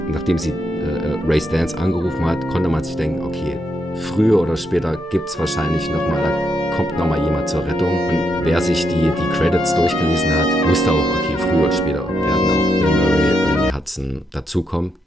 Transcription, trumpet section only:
0.00 0.40 G4 medium
0.40 1.23 A4 medium
1.22 2.02 D5 medium
2.01 2.67 A#4 medium
2.84 4.91 A4 medium
4.93 5.32 D5 medium
5.34 6.13 C#5 medium
6.12 6.90 A#4 loud
6.91 7.66 G#4 medium
7.66 8.40 A#4 loud
8.42 9.14 G#4 loud
9.14 9.52 C#5 loud
9.52 9.88 F5 loud
9.89 10.63 D#5 loud
10.63 11.36 C5 loud
11.35 11.92 A#4 loud
12.09 12.81 C5 loud
12.84 13.56 A#4 loud
13.56 13.70 D#5 loud

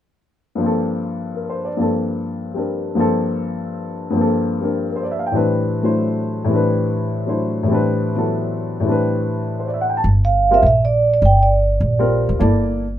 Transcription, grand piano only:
0.55 1.75 G2 soft
0.55 1.76 F3 soft
0.61 1.77 A#3 soft
0.61 1.79 C4 soft
0.66 1.80 A4 soft
1.35 1.55 A#4 soft
1.50 1.71 C5 soft
1.65 1.85 D5 soft
1.77 2.93 G2 soft
1.77 2.95 F3 soft
1.77 2.96 A#3 soft
1.77 2.54 C4 soft
1.81 2.98 A4 soft
2.54 2.96 G3 soft
2.54 2.96 C4 soft
2.54 2.97 D4 soft
2.54 2.98 A#4 soft
2.95 4.09 G2 soft
2.95 4.11 F3 soft
2.95 4.14 A#3 soft
2.95 4.15 C4 soft
3.00 4.16 A4 medium
4.10 5.30 G2 soft
4.10 5.31 F3 soft
4.16 5.33 A#3 soft
4.16 4.60 C4 soft
4.21 5.36 A4 medium
4.61 5.32 G3 soft
4.61 5.32 C4 soft
4.61 5.33 D4 soft
4.61 4.88 A#4 soft
4.89 4.98 A#4 soft
4.96 5.06 C5 soft
5.03 5.16 D5 soft
5.11 5.23 E5 soft
5.19 5.28 F5 soft
5.27 5.36 G5 soft
5.32 6.43 A2 soft
5.32 6.46 E3 soft
5.32 6.48 G3 soft
5.32 6.50 C4 soft
5.32 5.82 D4 soft
5.37 6.52 B4 medium
5.82 6.51 F#3 soft
5.82 6.51 A3 soft
5.82 6.51 D4 soft
5.82 6.51 E4 soft
5.82 6.52 C5 soft
6.45 7.62 A2 medium
6.45 7.64 E3 soft
6.49 7.66 G3 soft
6.49 7.69 C4 soft
6.54 7.26 D4 soft
6.54 7.71 B4 medium
7.26 7.68 F#3 soft
7.26 7.68 A3 soft
7.26 7.68 D4 soft
7.26 7.69 E4 soft
7.26 7.69 C5 soft
7.63 8.79 A2 medium
7.63 8.14 E3 soft
7.68 8.83 G3 medium
7.68 8.85 C4 soft
7.72 8.88 D4 soft
7.72 8.89 B4 medium
8.15 8.81 E3 soft
8.15 8.86 F#3 soft
8.15 8.86 B3 soft
8.15 8.87 A4 soft
8.80 10.01 A2 soft
8.80 10.02 E3 soft
8.85 10.03 G3 soft
8.85 10.04 C4 soft
8.89 10.06 D4 soft
8.89 10.07 B4 medium
9.60 9.69 C5 soft
9.68 9.78 D5 soft
9.74 9.87 E5 soft
9.81 9.93 F#5 soft
9.90 9.99 G5 soft
9.97 10.07 A5 soft
10.51 10.62 G3 medium
10.51 10.62 C4 soft
10.51 10.62 F4 soft
10.51 10.62 A#4 medium
11.99 12.38 G3 medium
11.99 12.38 C4 soft
11.99 12.38 F4 soft
11.99 12.38 A#4 medium
12.39 12.83 A#3 soft
12.39 12.84 E4 soft
12.39 12.84 A4 soft
12.39 12.84 D5 medium

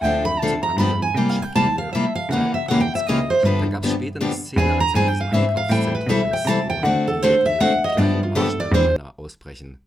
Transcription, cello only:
0.01 0.62 D2 medium
0.77 1.08 G2 medium
1.14 2.06 C3 medium
2.29 3.20 C#3 medium
3.43 4.34 G2 medium
4.56 4.87 E2 medium
4.94 5.27 G2 medium
5.32 5.64 G#2 medium
5.69 6.00 A2 medium
6.07 6.39 B2 medium
6.45 6.78 C3 medium
6.83 7.74 D3 medium
7.97 8.57 G2 medium
8.72 8.96 E2 loud

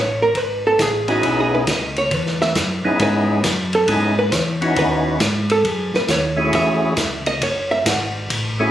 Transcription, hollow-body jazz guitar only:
0.00 0.21 C#5 medium
0.22 0.37 A#4 medium
0.37 0.64 B4 medium
0.67 0.80 A4 medium
0.82 1.09 G#4 medium
1.09 1.25 F#4 medium
1.25 1.39 E4 medium
1.40 1.53 G#4 medium
1.55 1.68 B4 medium
1.69 1.97 D#5 medium
1.98 2.14 C#5 medium
2.14 2.41 B4 medium
2.42 2.50 E5 medium
3.03 3.71 B4 medium
3.75 3.90 A4 medium
3.90 4.18 G#4 medium
4.19 4.34 B4 medium
4.34 4.62 C#5 medium
4.79 5.47 B4 medium
5.52 5.67 A4 medium
5.67 5.95 G#4 medium
5.96 6.09 B4 medium
6.11 6.38 C#5 medium
6.55 7.24 E5 medium
7.27 7.41 D#5 medium
7.43 7.71 C#5 medium
7.71 7.87 E5 medium
7.87 8.04 F#5 medium

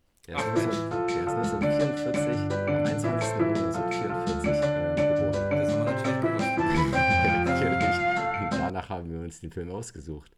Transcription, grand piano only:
0.38 0.52 A3 medium
0.38 0.53 A4 medium
0.38 0.53 C5 medium
0.55 0.84 E3 medium
0.55 0.85 E4 medium
0.55 0.85 E5 medium
0.91 1.20 F3 medium
0.91 1.20 F4 medium
0.91 1.20 A4 medium
1.26 1.55 F3 medium
1.26 1.55 F4 medium
1.26 1.56 A4 medium
1.62 1.76 D3 medium
1.62 1.76 D4 medium
1.62 1.77 D5 medium
1.80 2.09 D3 medium
1.80 2.09 D4 medium
1.80 2.09 D5 medium
2.15 2.44 D3 medium
2.15 2.44 D4 medium
2.15 2.44 D5 medium
2.50 2.65 G3 medium
2.50 2.65 G4 medium
2.50 2.65 B4 medium
2.67 2.96 D3 medium
2.67 2.97 D4 medium
2.67 2.97 D5 medium
3.04 3.18 E3 medium
3.04 3.18 E4 medium
3.04 3.18 E5 medium
3.21 3.36 A3 medium
3.21 3.36 A4 medium
3.21 3.36 C5 medium
3.39 3.68 E3 medium
3.39 3.68 E4 medium
3.39 3.68 E5 medium
3.74 4.03 F3 medium
3.74 4.03 F4 medium
3.74 4.03 A4 medium
4.09 4.38 F3 medium
4.09 4.39 F4 medium
4.09 4.39 A4 medium
4.45 4.59 D3 medium
4.45 4.59 D4 medium
4.45 4.60 D5 medium
4.62 4.91 D3 medium
4.62 4.91 D4 medium
4.62 4.92 D5 medium
4.98 5.27 D3 medium
4.98 5.27 D4 medium
4.98 5.27 D5 medium
5.33 5.48 G3 medium
5.33 5.48 G4 medium
5.33 5.48 B4 medium
5.51 5.80 D3 medium
5.51 5.80 D4 medium
5.51 5.80 D5 medium
5.86 6.01 C3 medium
5.86 6.01 C4 medium
5.86 6.01 C5 medium
6.05 6.19 C3 medium
6.05 6.19 C4 medium
6.23 6.37 E3 medium
6.23 6.37 E4 medium
6.40 6.54 C4 medium
6.40 6.54 C5 medium
6.57 6.86 E3 medium
6.57 6.86 E4 medium
6.93 7.22 C4 medium
6.93 7.22 C5 medium
7.28 7.43 F3 medium
7.28 7.43 F4 medium
7.45 7.74 C3 medium
7.45 7.75 C4 medium
7.81 8.10 F3 medium
7.81 8.10 F4 medium
8.17 8.46 A3 medium
8.17 8.46 A4 medium
8.52 8.66 C4 medium
8.52 8.66 C5 medium

